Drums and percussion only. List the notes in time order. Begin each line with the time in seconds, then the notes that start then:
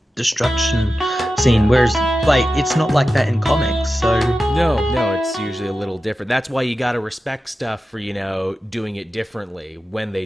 0.44 cajon bass
0.82 cajon slap
1.01 cajon slap
1.19 cajon slap
1.38 cajon bass
1.48 cajon slap
1.57 cajon slap
1.75 cajon slap
1.95 cajon slap
2.23 cajon bass
2.33 cajon slap
2.52 cajon slap
2.70 cajon slap
2.89 cajon bass
2.98 cajon slap
3.08 cajon bass, cajon slap
3.17 cajon slap
3.26 cajon slap
3.46 cajon bass
3.84 cajon slap
4.03 cajon slap
4.21 cajon slap
4.40 cajon bass
4.49 cajon slap
4.59 cajon slap
4.77 cajon slap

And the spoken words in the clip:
destruction scene. Yeah. Whereas, like, it's not like that in comics. So No, no, it's usually a little different. That's why you got to respect stuff for you know doing it differently when they